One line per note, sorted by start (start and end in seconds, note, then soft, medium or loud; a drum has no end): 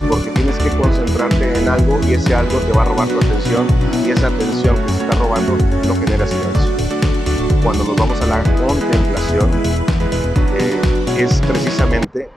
0.00 0.36 F#3 medium
0.00 0.19 A3 medium
0.00 0.19 D4 medium
0.00 0.36 D4 loud
0.00 0.80 F#4 medium
0.00 0.19 F#4 medium
0.00 0.80 A4 medium
0.00 0.82 D5 medium
0.00 0.19 D5 medium
0.00 closed hi-hat soft
0.12 0.21 D1 medium
0.12 open hi-hat loud
0.24 closed hi-hat soft
0.36 0.45 D2 medium
0.36 kick loud
0.36 snare loud
0.36 closed hi-hat medium
0.48 0.57 A3 medium
0.48 0.57 D4 medium
0.48 0.57 F#4 medium
0.48 0.57 D5 loud
0.48 closed hi-hat soft
0.60 0.69 D1 loud
0.60 0.78 A3 medium
0.60 0.78 D4 medium
0.60 0.78 F#4 medium
0.60 0.78 D5 loud
0.60 open hi-hat medium
0.71 0.81 D1 medium
0.71 closed hi-hat soft
0.83 0.93 E2 loud
0.83 1.16 G#3 loud
0.83 1.11 G#3 medium
0.83 1.16 B3 medium
0.83 1.16 E4 medium
0.83 2.72 E4 medium
0.83 1.11 E4 loud
0.83 2.72 G#4 medium
0.83 1.16 B4 loud
0.83 4.61 B4 medium
0.83 kick loud
0.83 closed hi-hat loud
0.95 closed hi-hat soft
1.07 1.16 E1 medium
1.07 open hi-hat loud
1.19 1.52 G#3 medium
1.19 1.46 G#3 medium
1.19 1.52 B3 medium
1.19 1.52 E4 medium
1.19 1.46 E4 loud
1.19 1.52 B4 loud
1.19 closed hi-hat soft
1.31 1.40 E2 medium
1.31 kick loud
1.31 snare loud
1.31 closed hi-hat loud
1.43 closed hi-hat soft
1.55 1.64 E1 medium
1.55 1.88 G#3 medium
1.55 1.82 G#3 medium
1.55 1.88 B3 medium
1.55 1.88 E4 medium
1.55 1.82 E4 loud
1.55 1.88 B4 loud
1.55 open hi-hat medium
1.67 1.76 E1 loud
1.67 closed hi-hat soft
1.79 1.97 E2 medium
1.79 kick loud
1.79 closed hi-hat loud
1.90 2.27 E3 medium
1.90 2.09 G#3 medium
1.90 2.09 B3 medium
1.90 2.27 C#4 loud
1.90 2.09 E4 medium
1.90 2.09 B4 medium
1.90 closed hi-hat soft
2.02 2.21 E1 loud
2.02 open hi-hat loud
2.14 closed hi-hat soft
2.26 2.45 E2 loud
2.26 kick loud
2.26 snare loud
2.26 closed hi-hat loud
2.38 2.47 G#3 medium
2.38 2.47 B3 medium
2.38 2.47 E4 medium
2.38 2.47 B4 loud
2.38 closed hi-hat soft
2.50 2.59 E1 medium
2.50 2.69 G#3 loud
2.50 2.69 B3 medium
2.50 2.69 E4 medium
2.50 2.69 B4 loud
2.50 open hi-hat medium
2.62 2.71 E1 medium
2.62 closed hi-hat soft
2.74 2.83 B1 loud
2.74 3.07 F#3 loud
2.74 3.07 B3 medium
2.74 4.63 B3 medium
2.74 3.07 D4 medium
2.74 3.01 D4 medium
2.74 3.01 F#4 loud
2.74 8.41 F#4 medium
2.74 3.07 B4 loud
2.74 kick loud
2.74 closed hi-hat medium
2.86 closed hi-hat soft
2.98 3.07 B2 medium
2.98 open hi-hat loud
3.10 3.42 F#3 loud
3.10 3.42 B3 medium
3.10 3.37 D4 medium
3.10 3.42 D4 medium
3.10 3.37 F#4 loud
3.10 3.42 B4 loud
3.10 closed hi-hat soft
3.21 3.31 B1 medium
3.21 kick loud
3.21 snare loud
3.21 closed hi-hat loud
3.33 closed hi-hat soft
3.45 3.54 B2 medium
3.45 3.78 F#3 medium
3.45 3.78 B3 medium
3.45 3.73 D4 medium
3.45 3.78 D4 medium
3.45 3.73 F#4 medium
3.45 3.78 B4 loud
3.45 open hi-hat medium
3.57 3.66 B2 loud
3.57 closed hi-hat soft
3.69 3.87 B1 medium
3.69 kick loud
3.69 closed hi-hat medium
3.81 4.00 F#3 medium
3.81 4.00 B3 medium
3.81 4.17 C#4 medium
3.81 4.00 D4 medium
3.81 4.17 E4 loud
3.81 4.00 B4 medium
3.81 closed hi-hat soft
3.93 4.02 B2 medium
3.93 open hi-hat loud
4.05 4.15 F#3 medium
4.05 4.15 B3 medium
4.05 4.15 D4 medium
4.05 4.15 B4 medium
4.05 closed hi-hat soft
4.17 4.26 B1 loud
4.17 4.62 F#3 loud
4.17 4.62 B3 medium
4.17 4.62 D4 medium
4.17 4.62 B4 loud
4.17 kick loud
4.17 snare loud
4.17 closed hi-hat medium
4.29 closed hi-hat soft
4.40 4.50 B2 medium
4.40 open hi-hat medium
4.52 4.62 B2 medium
4.52 closed hi-hat soft
4.64 4.73 F#1 loud
4.64 4.92 A3 medium
4.64 4.97 A3 loud
4.64 6.53 C#4 medium
4.64 4.97 C#4 medium
4.64 4.92 F#4 loud
4.64 4.97 F#4 medium
4.64 8.42 A4 loud
4.64 4.97 C#5 loud
4.64 kick loud
4.64 closed hi-hat medium
4.76 closed hi-hat soft
4.88 4.97 F#2 loud
4.88 open hi-hat loud
5.00 5.27 A3 medium
5.00 5.33 A3 medium
5.00 5.33 C#4 medium
5.00 5.27 F#4 medium
5.00 5.33 F#4 medium
5.00 5.33 C#5 loud
5.00 closed hi-hat soft
5.12 5.21 F#1 medium
5.12 kick loud
5.12 snare loud
5.12 closed hi-hat medium
5.24 closed hi-hat soft
5.36 5.45 F#2 medium
5.36 5.69 A3 medium
5.36 5.63 A3 medium
5.36 5.69 C#4 medium
5.36 5.69 F#4 medium
5.36 5.63 F#4 loud
5.36 5.69 C#5 loud
5.36 open hi-hat medium
5.48 5.57 F#2 loud
5.48 closed hi-hat soft
5.60 5.78 F#1 medium
5.60 kick loud
5.60 closed hi-hat medium
5.71 6.08 A3 medium
5.71 5.90 A3 medium
5.71 6.08 C#4 loud
5.71 5.90 C#4 medium
5.71 5.90 F#4 medium
5.71 5.90 C#5 medium
5.71 closed hi-hat soft
5.83 6.02 F#2 loud
5.83 open hi-hat loud
5.95 closed hi-hat soft
6.07 6.25 F#1 loud
6.07 kick loud
6.07 snare loud
6.07 closed hi-hat medium
6.19 6.28 A3 medium
6.19 6.28 C#4 medium
6.19 6.28 F#4 medium
6.19 6.28 C#5 loud
6.19 closed hi-hat soft
6.31 6.40 F#2 medium
6.31 6.50 A3 medium
6.31 6.50 C#4 medium
6.31 6.50 F#4 medium
6.31 6.50 C#5 loud
6.31 open hi-hat medium
6.43 6.52 F#2 medium
6.43 closed hi-hat soft
6.55 6.64 D2 loud
6.55 6.88 A3 loud
6.55 8.43 D4 medium
6.55 6.82 D4 medium
6.55 6.88 D4 medium
6.55 6.82 F#4 loud
6.55 6.88 F#4 medium
6.55 6.88 D5 loud
6.55 kick loud
6.55 closed hi-hat medium
6.67 closed hi-hat soft
6.79 6.88 D1 loud
6.79 open hi-hat loud
6.91 7.23 A3 loud
6.91 7.18 D4 medium
6.91 7.23 D4 medium
6.91 7.18 F#4 loud
6.91 7.23 F#4 medium
6.91 7.23 D5 loud
6.91 closed hi-hat soft
7.02 7.12 D2 medium
7.02 kick loud
7.02 snare loud
7.02 closed hi-hat medium
7.14 closed hi-hat soft
7.26 7.35 D1 medium
7.26 7.59 A3 medium
7.26 7.59 D4 medium
7.26 7.54 D4 medium
7.26 7.59 F#4 medium
7.26 7.54 F#4 loud
7.26 7.59 D5 loud
7.26 open hi-hat medium
7.38 7.47 D1 loud
7.38 closed hi-hat soft
7.50 7.68 D2 medium
7.50 kick loud
7.50 closed hi-hat medium
7.62 7.98 F#3 medium
7.62 7.81 A3 medium
7.62 7.98 D4 loud
7.62 7.81 D4 medium
7.62 7.81 F#4 medium
7.62 7.81 D5 medium
7.62 closed hi-hat soft
7.74 7.83 D1 medium
7.74 open hi-hat loud
7.86 closed hi-hat soft
7.98 8.07 D2 medium
7.98 kick loud
7.98 snare loud
7.98 closed hi-hat medium
8.10 8.19 A3 medium
8.10 8.19 D4 medium
8.10 8.19 F#4 medium
8.10 8.19 D5 loud
8.10 closed hi-hat soft
8.21 8.31 D1 loud
8.21 8.40 A3 loud
8.21 8.40 D4 medium
8.21 8.40 F#4 medium
8.21 8.40 D5 loud
8.21 open hi-hat medium
8.33 8.43 D1 medium
8.33 closed hi-hat soft
8.45 8.54 E2 loud
8.45 8.78 G#3 loud
8.45 8.78 B3 medium
8.45 8.78 E4 medium
8.45 8.73 E4 medium
8.45 10.34 E4 medium
8.45 8.73 G#4 loud
8.45 10.34 G#4 medium
8.45 8.78 B4 loud
8.45 11.28 B4 medium
8.45 kick loud
8.45 closed hi-hat medium
8.57 closed hi-hat soft
8.69 8.78 E1 medium
8.69 open hi-hat loud
8.81 9.14 G#3 loud
8.81 9.14 B3 medium
8.81 9.14 E4 medium
8.81 9.08 E4 medium
8.81 9.08 G#4 loud
8.81 9.14 B4 loud
8.81 closed hi-hat soft
8.93 9.02 E2 medium
8.93 kick loud
8.93 snare loud
8.93 closed hi-hat medium
9.05 closed hi-hat soft
9.17 9.26 E1 medium
9.17 9.50 G#3 medium
9.17 9.50 B3 medium
9.17 9.50 E4 medium
9.17 9.44 E4 medium
9.17 9.44 G#4 loud
9.17 9.50 B4 loud
9.17 open hi-hat loud
9.29 9.38 E1 loud
9.29 closed hi-hat soft
9.40 9.59 E2 medium
9.40 kick loud
9.40 closed hi-hat medium
9.52 9.89 G#3 medium
9.52 9.71 G#3 medium
9.52 9.71 B3 medium
9.52 9.89 E4 loud
9.52 9.71 E4 medium
9.52 9.71 B4 medium
9.52 closed hi-hat soft
9.64 9.83 E1 loud
9.64 open hi-hat loud
9.76 closed hi-hat soft
9.88 10.06 E2 loud
9.88 kick loud
9.88 snare loud
9.88 closed hi-hat medium
10.00 10.09 G#3 medium
10.00 10.09 B3 medium
10.00 10.09 E4 medium
10.00 10.09 B4 loud
10.00 closed hi-hat soft
10.12 10.21 E1 medium
10.12 10.31 G#3 medium
10.12 10.31 B3 medium
10.12 10.31 E4 medium
10.12 10.31 B4 loud
10.12 open hi-hat loud
10.24 10.33 E1 medium
10.24 closed hi-hat soft
10.36 10.45 B1 loud
10.36 10.69 F#3 loud
10.36 10.69 B3 medium
10.36 10.63 D4 medium
10.36 10.69 D4 medium
10.36 11.30 D4 medium
10.36 10.63 F#4 loud
10.36 11.30 F#4 medium
10.36 10.69 B4 loud
10.36 kick loud
10.36 closed hi-hat medium
10.48 closed hi-hat soft
10.60 10.69 B2 loud
10.60 snare medium
10.60 open hi-hat loud
10.71 11.04 F#3 loud
10.71 11.04 B3 medium
10.71 10.99 D4 medium
10.71 11.04 D4 medium
10.71 10.99 F#4 loud
10.71 11.04 B4 loud
10.71 closed hi-hat soft
10.83 10.93 B1 medium
10.83 kick loud
10.83 snare loud
10.83 closed hi-hat loud
10.95 closed hi-hat soft
11.07 11.16 B2 medium
11.07 11.40 G#3 medium
11.07 11.34 C#4 medium
11.07 11.40 C#4 medium
11.07 11.40 E4 medium
11.07 11.34 F#4 loud
11.07 11.40 C#5 loud
11.07 open hi-hat loud
11.19 11.28 B2 loud
11.19 closed hi-hat soft
11.31 11.49 C#2 medium
11.31 12.05 C#4 medium
11.31 12.05 E4 medium
11.31 12.05 G#4 medium
11.31 kick loud
11.31 snare medium
11.31 closed hi-hat loud
11.43 11.79 E3 medium
11.43 11.62 G#3 medium
11.43 11.62 C#4 medium
11.43 11.79 C#4 loud
11.43 11.62 E4 medium
11.43 11.62 C#5 medium
11.43 snare medium
11.43 closed hi-hat soft
11.55 11.64 C#3 medium
11.55 snare medium
11.55 open hi-hat loud
11.67 11.77 G#3 medium
11.67 11.77 C#4 medium
11.67 11.77 E4 medium
11.67 11.77 C#5 loud
11.67 snare medium
11.67 closed hi-hat soft
11.79 11.97 C#2 medium
11.79 12.05 G#3 loud
11.79 12.05 C#4 medium
11.79 12.05 E4 medium
11.79 12.05 C#5 loud
11.79 kick loud
11.79 snare medium
11.79 closed hi-hat medium
11.91 closed hi-hat soft